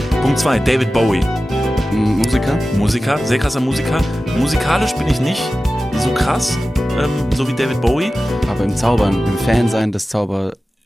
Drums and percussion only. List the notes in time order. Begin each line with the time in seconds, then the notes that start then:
0.12 kick, closed hi-hat, shaker
0.25 closed hi-hat, shaker
0.39 open hi-hat, muted conga, shaker
0.52 closed hi-hat, high conga, shaker
0.67 kick, snare, closed hi-hat, shaker
0.81 closed hi-hat, shaker
0.94 open hi-hat, low conga
1.08 closed hi-hat, shaker
1.22 kick, closed hi-hat, muted conga, shaker
1.36 closed hi-hat, shaker
1.49 open hi-hat, muted conga, high conga
1.63 closed hi-hat, shaker
1.76 kick, snare, closed hi-hat, high conga, shaker
1.91 closed hi-hat, high conga, shaker
2.05 open hi-hat, low conga
2.19 closed hi-hat, shaker
2.33 kick, closed hi-hat, muted conga, shaker
2.46 closed hi-hat, shaker
2.60 open hi-hat, shaker
2.73 closed hi-hat, high conga, shaker
2.88 kick, snare, closed hi-hat, muted conga, shaker
3.02 closed hi-hat, shaker
3.15 open hi-hat, low conga
3.30 closed hi-hat, shaker
3.43 kick, closed hi-hat, shaker
3.57 closed hi-hat, shaker
3.70 open hi-hat, muted conga, high conga
3.85 closed hi-hat, shaker
3.97 kick, snare, closed hi-hat, high conga, shaker
4.13 closed hi-hat, high conga, shaker
4.27 open hi-hat, muted conga, low conga
4.40 closed hi-hat, shaker
4.54 kick, closed hi-hat, muted conga, shaker
4.68 closed hi-hat, shaker
4.82 open hi-hat, muted conga, shaker
4.96 closed hi-hat, high conga, shaker
5.09 kick, snare, closed hi-hat, shaker
5.23 closed hi-hat, shaker
5.38 open hi-hat, low conga
5.51 closed hi-hat, shaker
5.65 kick, closed hi-hat, muted conga, shaker
5.78 closed hi-hat, shaker
5.93 open hi-hat, muted conga, high conga
6.06 closed hi-hat, shaker
6.19 kick, snare, closed hi-hat, muted conga, high conga, shaker
6.35 closed hi-hat, high conga, shaker
6.48 open hi-hat, muted conga, low conga
6.62 closed hi-hat, shaker
6.75 kick, closed hi-hat, shaker
6.89 closed hi-hat, shaker
7.03 open hi-hat, muted conga, shaker
7.16 closed hi-hat, high conga, shaker
7.31 kick, snare, closed hi-hat, muted conga, shaker
7.45 closed hi-hat, shaker
7.59 open hi-hat, muted conga, low conga
7.73 closed hi-hat, shaker
7.86 kick, closed hi-hat, muted conga, high conga, low conga, shaker
8.00 closed hi-hat, shaker
8.15 open hi-hat, high conga
8.28 closed hi-hat, shaker
8.42 kick, snare, closed hi-hat, high conga, shaker
8.56 closed hi-hat, high conga, shaker
8.70 open hi-hat, muted conga, low conga
8.84 closed hi-hat, shaker
8.98 kick, closed hi-hat, muted conga, shaker
9.12 closed hi-hat, shaker
9.26 open hi-hat
9.39 closed hi-hat, high conga, shaker
9.53 kick, snare, closed hi-hat, shaker
9.67 closed hi-hat, shaker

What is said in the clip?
Punkt zwei, David Bowie. Mm, Musiker? Musiker, sehr krasser Musiker. Musikalisch bin ich nicht so krass, ähm, so wie David Bowie. Aber im Zaubern, im Fansein des Zauber,